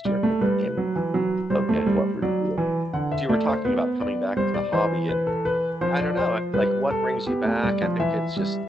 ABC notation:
X:1
M:3/4
L:1/16
Q:1/4=83
K:Gmix
V:1 name="Grand piano"
d2 B6 c4 | d4 ^f e d c B2 d2 | c d c2 B A B2 c d c2 | B2 A2 G2 d2 e4 |]
V:2 name="Grand piano" clef=bass
G, A, G,2 ^F, E, F,2 G, A, G,2 | ^F,2 E,2 D,2 A,2 B,4 | G,2 E,6 F,4 | G,4 B, A, G, F, E,2 G,2 |]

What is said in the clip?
during the game of, Yeah. of what we're doing. You were talking about coming back to the hobby, and I don't know, like what brings you back? I think it's just